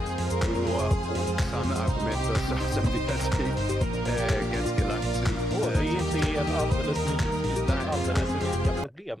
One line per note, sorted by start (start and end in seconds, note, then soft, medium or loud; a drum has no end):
0.00 0.64 G#3 medium
0.00 0.64 C4 medium
0.00 0.64 F4 medium
0.00 0.28 G#4 loud
0.00 1.86 G#4 medium
0.00 0.64 C5 medium
0.00 3.77 C5 medium
0.00 1.86 F5 medium
0.00 1.86 C6 loud
0.06 0.15 F2 medium
0.06 closed hi-hat soft
0.06 cabasa soft
0.18 0.27 F2 loud
0.18 open hi-hat loud
0.30 0.39 F2 medium
0.30 0.64 A#4 loud
0.30 closed hi-hat soft
0.30 cabasa medium
0.42 0.51 F2 loud
0.42 kick loud
0.42 clap loud
0.42 closed hi-hat medium
0.42 cabasa medium
0.55 0.63 F2 medium
0.55 cabasa soft
0.66 0.75 F2 loud
0.66 1.24 G#3 medium
0.66 1.24 C4 medium
0.66 1.24 F4 medium
0.66 1.63 G#4 medium
0.66 1.24 C5 medium
0.66 open hi-hat medium
0.79 0.87 F1 medium
0.79 closed hi-hat soft
0.79 cabasa medium
0.91 0.99 F2 loud
0.91 kick loud
0.91 closed hi-hat medium
0.91 cabasa medium
1.03 1.11 F2 medium
1.03 cabasa soft
1.15 1.23 F2 medium
1.15 open hi-hat loud
1.27 1.35 F2 medium
1.27 1.85 G#3 medium
1.27 1.85 C4 medium
1.27 1.85 F4 medium
1.27 1.85 C5 medium
1.27 closed hi-hat medium
1.27 cabasa medium
1.39 1.48 F1 loud
1.39 kick loud
1.39 clap loud
1.39 closed hi-hat medium
1.39 cabasa soft
1.51 1.60 F1 medium
1.51 cabasa soft
1.63 1.72 F2 medium
1.63 open hi-hat medium
1.75 1.84 F2 medium
1.75 closed hi-hat soft
1.75 cabasa medium
1.87 1.96 C2 loud
1.87 2.57 C3 medium
1.87 2.57 G3 medium
1.87 2.57 C4 medium
1.87 1.99 C4 medium
1.87 2.57 D#4 medium
1.87 2.10 D#4 loud
1.87 2.57 C5 medium
1.87 3.79 D#5 medium
1.87 3.79 G5 medium
1.87 3.79 D#6 loud
1.87 kick loud
1.87 closed hi-hat medium
1.87 cabasa medium
2.00 2.08 C2 medium
2.00 2.10 D#4 medium
2.00 closed hi-hat soft
2.00 cabasa soft
2.12 2.20 C2 medium
2.12 2.60 G4 loud
2.12 open hi-hat loud
2.24 2.32 C2 medium
2.24 closed hi-hat soft
2.24 cabasa medium
2.36 2.44 C2 loud
2.36 2.47 C5 medium
2.36 kick loud
2.36 clap loud
2.36 closed hi-hat medium
2.36 cabasa medium
2.48 2.56 C2 medium
2.48 2.59 C4 medium
2.48 cabasa soft
2.60 2.69 C2 loud
2.60 3.18 C3 medium
2.60 3.18 G3 medium
2.60 3.18 C4 medium
2.60 3.18 D#4 medium
2.60 2.71 D#4 medium
2.60 3.18 C5 medium
2.60 open hi-hat loud
2.72 2.81 G1 medium
2.72 2.83 G4 loud
2.72 closed hi-hat medium
2.72 cabasa medium
2.84 2.93 C2 loud
2.84 2.96 C4 medium
2.84 3.07 C5 loud
2.84 kick loud
2.84 closed hi-hat medium
2.84 cabasa medium
2.96 3.05 C2 medium
2.96 3.07 D#4 medium
2.96 cabasa soft
3.08 3.17 C2 medium
3.08 3.57 A#4 loud
3.08 open hi-hat loud
3.20 3.29 C2 medium
3.20 3.78 C3 medium
3.20 3.78 G3 medium
3.20 3.78 C4 medium
3.20 3.78 D#4 medium
3.20 3.78 C5 medium
3.20 clap soft
3.20 closed hi-hat medium
3.20 cabasa medium
3.33 3.41 C2 loud
3.33 3.44 C5 medium
3.33 kick loud
3.33 clap loud
3.33 closed hi-hat medium
3.33 cabasa medium
3.45 3.53 C2 medium
3.45 3.56 C4 medium
3.45 cabasa soft
3.57 3.65 G1 medium
3.57 3.68 D#4 medium
3.57 3.79 C5 loud
3.57 open hi-hat medium
3.69 3.77 G1 medium
3.69 3.80 G4 loud
3.69 closed hi-hat soft
3.69 cabasa medium
3.81 3.90 A#1 loud
3.81 4.51 A#2 medium
3.81 4.51 F3 medium
3.81 4.51 A#3 medium
3.81 3.93 A#3 medium
3.81 4.51 D4 medium
3.81 4.51 A#4 medium
3.81 7.64 A#4 medium
3.81 4.17 A#4 loud
3.81 5.73 D5 medium
3.81 5.73 F5 medium
3.81 5.73 D6 loud
3.81 kick loud
3.81 closed hi-hat medium
3.81 cabasa medium
3.93 4.02 A#1 medium
3.93 4.04 D4 medium
3.93 closed hi-hat soft
3.93 cabasa soft
4.05 4.14 A#1 loud
4.05 open hi-hat loud
4.17 4.26 A#1 medium
4.17 4.51 G4 loud
4.17 closed hi-hat medium
4.17 cabasa medium
4.29 4.38 A#1 loud
4.29 4.41 A#4 medium
4.29 kick loud
4.29 clap loud
4.29 closed hi-hat medium
4.29 cabasa medium
4.41 4.50 A#1 medium
4.41 4.52 A#3 medium
4.41 cabasa soft
4.53 4.62 A#1 medium
4.53 5.11 A#2 medium
4.53 5.11 F3 medium
4.53 5.11 A#3 medium
4.53 4.64 D4 medium
4.53 5.11 D4 medium
4.53 5.50 F4 medium
4.53 5.11 A#4 medium
4.53 open hi-hat loud
4.66 4.74 A#2 medium
4.66 4.76 F4 loud
4.66 closed hi-hat medium
4.66 cabasa medium
4.78 4.86 A#1 loud
4.78 4.89 A#3 medium
4.78 kick loud
4.78 closed hi-hat medium
4.78 cabasa medium
4.90 4.98 A#1 medium
4.90 5.01 D4 medium
4.90 cabasa soft
5.02 5.11 A#1 medium
5.02 open hi-hat loud
5.14 5.23 A#1 medium
5.14 5.72 A#2 medium
5.14 5.72 F3 medium
5.14 5.72 A#3 medium
5.14 5.72 D4 medium
5.14 5.72 A#4 medium
5.14 closed hi-hat medium
5.14 cabasa medium
5.26 5.35 A#1 loud
5.26 5.38 A#4 medium
5.26 kick loud
5.26 clap loud
5.26 closed hi-hat medium
5.26 cabasa medium
5.38 5.47 A#1 medium
5.38 5.49 A#3 medium
5.38 cabasa soft
5.50 5.59 A#2 medium
5.50 5.61 D4 medium
5.50 open hi-hat loud
5.62 5.71 A#2 medium
5.62 5.73 F4 loud
5.62 closed hi-hat medium
5.62 cabasa medium
5.75 5.83 D#2 loud
5.75 6.44 G3 medium
5.75 5.86 A#3 medium
5.75 6.44 A#3 medium
5.75 6.44 D#4 medium
5.75 5.97 D#4 loud
5.75 6.44 A#4 medium
5.75 7.66 D#5 medium
5.75 7.66 G5 medium
5.75 7.66 D#6 loud
5.75 kick loud
5.75 closed hi-hat medium
5.75 cabasa medium
5.87 5.95 D#2 medium
5.87 5.97 D#4 medium
5.87 closed hi-hat soft
5.87 cabasa soft
5.99 6.07 D#2 loud
5.99 6.71 G4 loud
5.99 open hi-hat loud
6.11 6.19 D#2 medium
6.11 closed hi-hat medium
6.11 cabasa medium
6.23 6.31 D#2 loud
6.23 6.34 A#4 medium
6.23 kick loud
6.23 clap loud
6.23 closed hi-hat medium
6.23 cabasa medium
6.35 6.44 D#2 medium
6.35 6.46 A#3 medium
6.35 cabasa soft
6.47 6.56 D#2 loud
6.47 7.05 G3 medium
6.47 7.05 A#3 medium
6.47 6.58 D#4 medium
6.47 7.05 D#4 medium
6.47 7.05 A#4 medium
6.47 open hi-hat loud
6.59 6.68 A#1 medium
6.59 6.70 G4 loud
6.59 closed hi-hat medium
6.59 cabasa medium
6.71 6.80 D#2 loud
6.71 6.83 A#3 medium
6.71 6.94 C5 loud
6.71 kick loud
6.71 closed hi-hat medium
6.71 cabasa medium
6.83 6.92 D#2 medium
6.83 6.94 D#4 medium
6.83 cabasa soft
6.96 7.04 D#2 medium
6.96 7.18 A#4 loud
6.96 open hi-hat loud
7.07 7.16 D#2 medium
7.07 7.65 G3 medium
7.07 7.65 A#3 medium
7.07 7.65 D#4 medium
7.07 7.65 A#4 medium
7.07 clap soft
7.07 cabasa medium
7.20 7.28 D#2 loud
7.20 7.65 A#4 loud
7.20 7.31 A#4 medium
7.20 kick loud
7.20 clap loud
7.20 closed hi-hat medium
7.20 cabasa medium
7.32 7.40 D#2 medium
7.32 7.43 A#3 medium
7.32 cabasa soft
7.44 7.52 A#1 loud
7.44 7.55 D#4 medium
7.44 open hi-hat loud
7.56 7.65 A#1 medium
7.56 7.67 G4 loud
7.56 closed hi-hat medium
7.56 cabasa medium
7.68 7.77 F2 loud
7.68 8.38 G#3 medium
7.68 8.38 C4 medium
7.68 7.80 C4 medium
7.68 8.38 F4 medium
7.68 7.92 G4 loud
7.68 8.84 G#4 medium
7.68 8.38 C5 medium
7.68 8.84 C5 medium
7.68 8.84 F5 medium
7.68 8.84 C6 medium
7.68 kick loud
7.68 closed hi-hat medium
7.68 cabasa medium
7.80 7.89 F2 medium
7.80 7.91 F4 medium
7.80 closed hi-hat soft
7.80 cabasa soft
7.92 8.01 F2 loud
7.92 8.15 F4 medium
7.92 open hi-hat loud
8.04 8.13 F2 medium
8.04 closed hi-hat medium
8.04 cabasa medium
8.16 8.25 F2 loud
8.16 8.39 G#4 loud
8.16 8.28 C5 medium
8.16 kick loud
8.16 clap loud
8.16 closed hi-hat medium
8.16 cabasa soft
8.29 8.37 F2 medium
8.29 8.39 C4 medium
8.29 cabasa soft
8.41 8.49 F2 medium
8.41 8.84 G#3 medium
8.41 8.84 C4 medium
8.41 8.51 F4 medium
8.41 8.84 F4 medium
8.41 8.65 G4 medium
8.41 8.84 C5 medium
8.41 open hi-hat loud
8.53 8.61 F1 medium
8.53 8.64 G#4 loud
8.53 closed hi-hat medium
8.53 cabasa medium
8.65 8.73 F2 loud
8.65 8.76 C4 medium
8.65 8.84 G#4 loud
8.65 kick loud
8.65 closed hi-hat medium
8.65 cabasa soft
8.77 8.84 F2 medium
8.77 8.84 F4 medium
8.77 closed hi-hat soft
8.77 cabasa soft